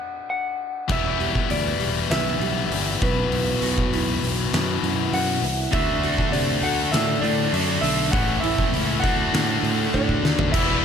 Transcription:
Already playing: F#5
0.30 F#5
0.88 E1 E2 E3 G3 B3 E5, kick, crash
0.92 E4
1.20 G4, open hi-hat
1.35 kick
1.50 D2 B3 D5, open hi-hat
1.80 E1 G3, open hi-hat
2.10 B1 E3 E5, snare, open hi-hat
2.40 B1 G3, open hi-hat
2.70 G1 G4, open hi-hat
3.00 B1 B2 E3 F#3 B3 B4, kick, open hi-hat
3.05 E4
3.30 B1 B2, open hi-hat
3.62 B1 F#4, open hi-hat
3.78 kick
3.92 B1 E4, open hi-hat
4.23 B1 B3, open hi-hat
4.53 F#2 E3, snare, open hi-hat
4.83 F#2 B3, open hi-hat
5.13 F#2 F#4 F#5, open hi-hat
5.42 C2 E4, open hi-hat
5.72 D2 D3 A3 D4 E5, kick, open hi-hat
5.76 F#4
6.03 F#4, open hi-hat
6.18 kick
6.32 C3 D4 D5, open hi-hat
6.62 D2 A3 F#5, open hi-hat
6.92 A2 D3 E5, snare, open hi-hat
7.21 A2 D3 A3 D4 D5, open hi-hat
7.52 F#2 D3 A3 D4 F#4, open hi-hat
7.81 B1 D4 E5, open hi-hat
8.12 A1 A2 E3 A3 C#4 F#5, kick, open hi-hat
8.16 E4
8.40 A1 E4 E5, open hi-hat
8.58 kick
8.73 C#2 C#4, open hi-hat
9.00 D3 A3 F#5, kick
9.04 D2 D3 D4 F#4, open hi-hat
9.33 A2 D3, snare, open hi-hat
9.63 A2 A3, open hi-hat
9.94 A2 D4 F#4 D5, kick
10.09 kick
10.23 D#2 D4, snare
10.39 floor tom
10.52 E1 E3 G3 B3 E4 E5, kick, crash
10.56 E4

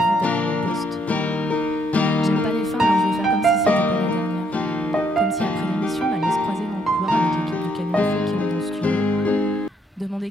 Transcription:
Already playing: F3 A#3 D4 A#4
0.00 A#5
0.22 A#2 D3 F3 A#3 D4 A#4
0.66 F3 A#3 D4 A#4
1.07 D#3 G3 A#3 D#4 A#4
1.50 A#3 D#4 A#4
1.93 D#3 G3 A#3 D#4 A#4
2.36 A#3 D#4 A#4
2.80 G3 A#3 D#4 A#4 A#5
3.24 G5
3.44 F5
3.65 D#3 G3 A#3 D#4 A#4 D#5
4.08 A#3 D#4 A#4
4.52 D#3 F3 A#3 D#4 G4
4.94 D#4 G4 D#5
4.98 A#3
5.16 F5
5.39 D#3 F3 A#3 D#4 G4
5.82 A#3 D#4 G4
6.01 G5
6.23 F3 A#3 D#4 A#5
6.28 G4
6.86 C6
7.08 D#3 F3 A#3 D#4 A#5
7.12 G4
7.52 A#3 D#4 G4
7.94 G#2 D#3 G#3 C4 D#4 D#5
7.98 G#4
8.38 G#3 C4 D#4 G#4
8.82 G#2 D#3 G#3 C4 D#4 G#4
9.25 G#3 C4 D#4 G#4

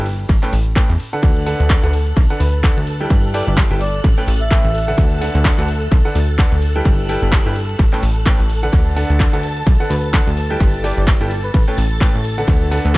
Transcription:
Already playing: G1
0.06 open hi-hat
0.19 closed hi-hat
0.29 A1, kick, closed hi-hat, ride
0.43 A2 C#4 A4 B4 G5, clap, closed hi-hat
0.53 A1, open hi-hat
0.66 closed hi-hat
0.76 A2 C#4 A4 B4 G5, kick, clap, closed hi-hat, ride
0.90 E2, closed hi-hat
1.00 open hi-hat
1.13 D3 D4 A4 B4 F#5, closed hi-hat
1.23 D2 A4 F#6, kick, closed hi-hat, ride
1.36 closed hi-hat
1.46 D3 D4 A4 B4 F#5, open hi-hat
1.60 D2, closed hi-hat
1.70 kick, clap, closed hi-hat, ride
1.83 D2 D3 D4 A4 B4 F#5, closed hi-hat
1.93 open hi-hat
2.07 closed hi-hat
2.17 B1, kick, closed hi-hat, ride
2.30 D3 D4 A4 B4 F#5, closed hi-hat
2.40 D2 B4, open hi-hat
2.64 D3 D4 A4 B4 F#5, kick, clap, closed hi-hat, ride
2.77 D2, closed hi-hat
2.87 open hi-hat
3.00 G3 E4 A4 B4 G5, closed hi-hat
3.10 G1, kick, closed hi-hat, ride
3.24 closed hi-hat
3.34 G3 E4 A4 B4 D5 G5, open hi-hat
3.47 G1 D5, closed hi-hat
3.57 kick, clap, closed hi-hat, ride
3.71 G1 G3 E4 A4 B4 G5, closed hi-hat
3.81 D5, open hi-hat
3.94 closed hi-hat
4.04 A1, kick, closed hi-hat, ride
4.18 A2 C#4 A4 B4 G5, closed hi-hat
4.28 A1, open hi-hat
4.41 E5, closed hi-hat
4.51 A2 C#4 A4 B4 G5, kick, clap, closed hi-hat, ride
4.64 A1, closed hi-hat
4.75 open hi-hat
4.88 D3 D4 A4 B4 F#5, closed hi-hat
4.98 D2, kick, closed hi-hat, ride
5.12 closed hi-hat
5.21 D3 D4 A4 B4 F#5, open hi-hat
5.35 D2, closed hi-hat
5.45 kick, clap, closed hi-hat, ride
5.58 D2 D3 D4 A4 B4 F#5, closed hi-hat
5.68 open hi-hat
5.82 closed hi-hat
5.92 B1, kick, closed hi-hat, ride
6.05 D3 D4 A4 B4 F#5, closed hi-hat
6.15 D2, open hi-hat
6.29 closed hi-hat
6.39 D3 D4 A4 B4 F#5, kick, clap, closed hi-hat, ride
6.52 D2, closed hi-hat
6.62 open hi-hat
6.76 G3 E4 A4 B4 G5, closed hi-hat
6.85 G1, kick, closed hi-hat, ride
6.99 closed hi-hat
7.09 G3 E4 A4 B4 G5, open hi-hat
7.22 G1
7.32 kick, clap, closed hi-hat, ride
7.46 G1 G3 E4 A4 B4 G5, closed hi-hat
7.56 open hi-hat
7.69 closed hi-hat
7.79 A1, kick, closed hi-hat, ride
7.93 A2 C#4 A4 B4 G5, clap, closed hi-hat
8.03 A1, open hi-hat
8.16 closed hi-hat
8.26 A2 C#4 A4 B4 G5, kick, clap, closed hi-hat, ride
8.40 A1, closed hi-hat
8.50 open hi-hat
8.63 D3 D4 A4 B4 F#5, closed hi-hat
8.73 D2 A4 A5, kick, closed hi-hat, ride
8.86 closed hi-hat
8.96 D3 D4 A4 B4 F#5, open hi-hat
9.10 D2, closed hi-hat
9.20 kick, clap, closed hi-hat, ride
9.33 D2 D3 D4 A4 B4 F#5, closed hi-hat
9.43 open hi-hat
9.57 closed hi-hat
9.67 B1, kick, closed hi-hat, ride
9.80 D3 D4 A4 B4 F#5, closed hi-hat
9.90 D2 B4, open hi-hat
10.14 D3 D4 A4 B4 F#5, kick, clap, closed hi-hat, ride
10.27 D2, closed hi-hat
10.37 open hi-hat
10.50 G3 E4 A4 B4 G5, closed hi-hat
10.60 G1, kick, closed hi-hat, ride
10.74 closed hi-hat
10.84 G3 E4 A4 B4 D5 G5, open hi-hat
10.97 G1 D5, closed hi-hat
11.07 kick, clap, closed hi-hat, ride
11.21 G1 G3 E4 A4 B4 G5, closed hi-hat
11.31 open hi-hat
11.44 B4, closed hi-hat
11.54 A1 B4, kick, closed hi-hat, ride
11.68 A2 C#4 A4 B4 G5, closed hi-hat
11.78 A1, open hi-hat
11.91 closed hi-hat
12.01 A2 C#4 A4 B4 G5, kick, clap, closed hi-hat, ride
12.15 A1, closed hi-hat
12.24 open hi-hat
12.38 D3 D4 A4 B4 F#5, closed hi-hat
12.48 D2, kick, closed hi-hat, ride
12.62 closed hi-hat
12.71 D3 D4 A4 B4 F#5, open hi-hat
12.85 D2

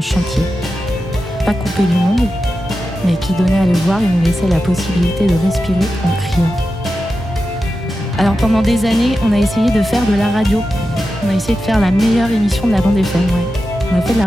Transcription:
Already playing: F4 A4
0.10 C2 C3 C4 E4 G4 C5, kick, crash
0.36 C2 F4 A4, kick, closed hi-hat
0.62 C2 G4 A#4 C5, snare, closed hi-hat
0.87 A#1 A4 C5, kick, closed hi-hat
1.13 E4 A4 E5, kick, closed hi-hat
1.40 C2 E4 G4, kick, closed hi-hat
1.66 C2 G5, snare, closed hi-hat
1.92 A1 A4 C5, closed hi-hat
2.17 A#1 F3 A#3 D4 F4 A#4 F5, kick, closed hi-hat
2.43 A#1 A4 C5, kick, closed hi-hat
2.69 A#1 F4 A#4 E5, snare, closed hi-hat
2.96 A1 D5, closed hi-hat
3.21 F4 A4, kick, closed hi-hat
3.48 A#1 E4 G4, kick, closed hi-hat
3.73 A#1, snare, closed hi-hat
4.00 A#1 D4 F4, closed hi-hat
4.25 C2 C3 C4 E4 G4, kick, closed hi-hat
4.29 C5
4.51 C2 F4 A4, kick, closed hi-hat
4.77 C2 G4 A#4 C5, snare, closed hi-hat
5.03 A#1 A4 C5, kick, closed hi-hat
5.29 E4 A4 E5, kick, closed hi-hat
5.54 C2 E4 G4, kick, closed hi-hat
5.81 C2 G5, snare, closed hi-hat
6.06 G1 A4 C5, closed hi-hat
6.32 F1 F4 A4 F5, kick, closed hi-hat
6.58 F1 A4 C5, kick, closed hi-hat
6.84 F1 F4 A#4 E5, snare, closed hi-hat
7.10 E1 F5, kick, closed hi-hat
7.36 F4 A4, kick, closed hi-hat
7.62 F1 E3 G4, kick, closed hi-hat
7.88 F1, snare
8.01 high tom
8.13 A#1 D4 F4, mid tom
8.26 floor tom
8.39 C2 C3 E4 G4 C5, kick, closed hi-hat
8.64 C2 F4 A4, kick, closed hi-hat
8.90 C2 G4 A#4 C5, snare, closed hi-hat
9.16 A#1 A4 C5, kick, closed hi-hat
9.41 E4 A4 E5, kick, closed hi-hat
9.68 C2 E4 G4, kick, closed hi-hat
9.92 C2 G5, snare, closed hi-hat
10.18 A1 A4 C5, closed hi-hat
10.43 A#1 F3 D4 F4 A#4 F5, kick, closed hi-hat
10.47 A#3
10.70 A#1 A4 C5, kick, closed hi-hat
10.95 A#1 F4 A#4 E5, snare, closed hi-hat
11.21 A1 D5, closed hi-hat
11.47 F4 A4, kick, closed hi-hat
11.74 A#1 E4 G4, kick, closed hi-hat
11.99 A#1, snare, closed hi-hat
12.25 A#1 D4 F4, closed hi-hat
12.51 C2 C3 C4 E4 G4 C5, kick, closed hi-hat
12.77 C2 F4 A4, kick, closed hi-hat
13.03 C2 G4 A#4 C5, snare, closed hi-hat
13.28 A#1 A4 C5, kick, closed hi-hat
13.54 E4 A4 E5, kick, closed hi-hat
13.80 C2 E4 G4, kick, closed hi-hat
14.06 C2 G5, snare, closed hi-hat

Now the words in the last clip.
chantier. Pas coupée du monde, mais qui donnait à le voir et nous laissait la possibilité de respirer en criant. Alors pendant des années, on a essayé de faire de la radio. On a essayé de faire la meilleure émission de la bande FM, ouais. On a fait de la